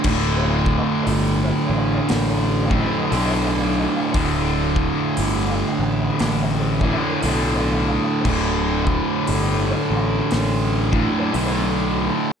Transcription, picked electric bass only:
X:1
M:4/4
L:1/8
Q:"Swing" 1/4=58
K:C
V:1 name="Picked electric bass" clef=bass
D,,,2 G,,, A,,, A,,,2 B,,,2 | D,,,2 G,,, A,,, A,,,2 B,,,2 | D,,,2 G,,, A,,, A,,,2 B,,,2 |]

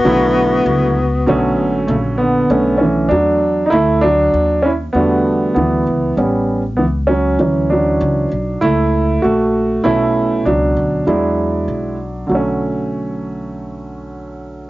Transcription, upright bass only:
X:1
M:4/4
L:1/8
Q:"Swing 16ths" 1/4=98
K:Bm
V:1 name="Upright bass" clef=bass
B,,,2 C,,2 B,,, ^G,,, ^A,,,2 | B,,,2 E,,2 D,,2 ^D,,2 | E,,2 D,, C,, A,,,2 C,,2 | D,,2 C,, B,,, C,,2 ^A,,,2 |
B,,,2 C,, D,, E,,2 B,,,2 | B,,,8 |]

